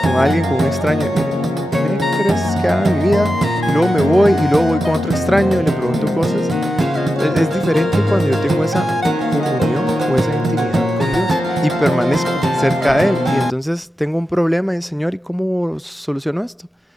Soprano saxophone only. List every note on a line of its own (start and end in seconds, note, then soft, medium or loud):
0.06 0.23 G#5 loud
0.25 0.33 F#5 medium
0.44 0.60 F5 medium
0.63 0.83 C#5 medium
0.82 0.99 D#5 medium
1.03 1.43 C#5 medium
1.75 1.87 C#5 medium
2.02 2.33 A#5 medium
2.32 2.51 G#5 medium
2.50 2.67 F#5 medium
2.69 2.89 F5 medium
2.87 3.16 D#5 medium
3.14 3.45 C6 medium
3.44 3.62 A#5 loud
3.63 3.79 G#5 medium
3.82 3.98 F#5 medium
4.01 4.29 A#4 medium
4.28 4.74 F#5 loud
4.85 4.97 D#5 medium
5.13 5.25 D#5 medium
5.42 5.94 C5 medium
6.25 6.53 A#4 medium
6.52 6.81 F#5 medium
6.80 6.98 F5 medium
6.97 7.15 D#5 medium
7.16 7.36 C#5 medium
7.34 7.53 A#4 medium
7.54 7.63 C5 medium
7.74 8.49 A#4 medium
8.47 8.75 C5 medium
8.74 9.02 G#5 loud
9.02 9.12 F#5 loud
9.22 9.42 F5 medium
9.41 9.59 D#5 medium
9.60 9.69 C5 medium
9.79 9.97 C#5 medium
10.01 10.43 C5 medium
10.74 11.03 C#5 medium
11.01 11.30 A#5 medium
11.31 11.39 A5 loud
11.49 11.70 F#5 medium
11.69 11.89 F5 medium
11.88 12.16 D#5 medium
12.14 12.43 C6 medium
12.44 12.65 A5 loud
12.63 12.83 F5 loud
12.82 13.01 D#5 medium
13.00 13.28 C5 medium
13.27 13.50 G#5 loud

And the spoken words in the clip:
Con alguien, con un extraño, mira, mira qué quieres que haga en mi vida, y luego me voy, y luego voy con otro extraño y le pregunto cosas. es diferente cuando yo tengo esa comunión o esa intimidad con Dios y permanezco cerca de Él. Y entonces tengo un problema y, Señor, ¿y cómo soluciono esto?